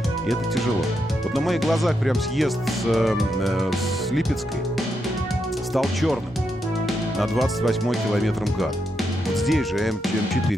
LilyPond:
<<
  \new Staff \with { instrumentName = "Analog polysynth" } { \time 4/4 \key a \major \tempo 4 = 114 b'4. a'8 cis''4. r8 | gis'8 fis'4 d''8 b'4 b'8 a'8 | gis'4 r8 fis'4. r4 | fis'8 e'4 cis''8 a'4 e'8 fis'8 |
gis'4 r8 ais'4. r8 gis''8 | }
  \new Staff \with { instrumentName = "Analog synth bass" } { \clef bass \time 4/4 \key a \major a,,8 a,,8 a,,8 a,,8 a,,8 a,,8 a,,8 a,,8 | b,,8 b,,8 b,,8 b,,8 b,,8 b,,8 fis,,8 b,,8 | b,,8 b,,8 b,,8 b,,8 b,,8 b,,8 fis,,8 b,,8 | a,,8 a,,8 a,,8 a,,8 a,,8 a,,8 a,8 a,,8 |
fis,,8 fis,,8 fis,,8 fis,,8 fis,,8 fis,,8 fis,8 fis,,8 | }
  \new DrumStaff \with { instrumentName = "Drums" } \drummode { \time 4/4 <hh bd>16 hh16 hh16 hh16 <hh sn>16 hh16 <hh sn>16 <hh bd>16 <hh bd>16 hh16 hh16 hh16 <hh sn>16 hh16 hh8 | <hh bd>16 hh16 hh16 hh16 <hh sn>16 hh16 hh16 hh16 <hh bd>16 hh16 hh16 hh16 <hh sn>16 hh16 hh8 | <hh bd>16 hh16 hh16 hh16 <hh sn>16 hh16 <hh sn>16 <hh bd>16 <hh bd>16 hh16 hh16 hh16 <hh sn>16 hh16 hh8 | <hh bd>16 hh16 hh16 hh16 <hh sn>16 hh16 hh16 hh16 <hh bd>16 hh16 hh16 hh16 <hh sn>16 hh16 hh8 |
<hh bd>16 hh16 hh16 hh16 <hh sn>16 hh16 <hh sn>16 <hh bd>16 <hh bd>16 hh16 hh16 hh16 <hh sn>16 hh16 <hh tommh>16 <hh toml>16 | }
>>